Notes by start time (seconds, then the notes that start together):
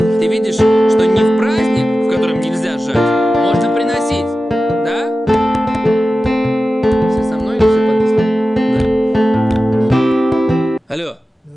Already playing: A3 C4 A4
0.00 F3
0.58 F2 A3 C4 A4
0.99 C4
1.16 F3 A3
1.58 C4
1.76 C3
2.17 A3
2.35 F3
2.94 A#2 A#3 D4 F4
3.35 D4
3.54 F3 A#3
3.94 D4
4.11 F2
4.51 A#3
4.70 F3
5.27 F2 A3 C4 A4
5.67 C4
5.85 F3 A3
6.26 C4
6.45 C3
6.83 A3
7.02 F3
7.59 F2 A3 C4 A4
8.00 C4
8.18 F3 A3
8.56 C4
8.76 C3
9.15 A3
9.34 A2
9.72 A#2
9.90 C3 C4 E4 G4
10.32 E4
10.49 E3 C4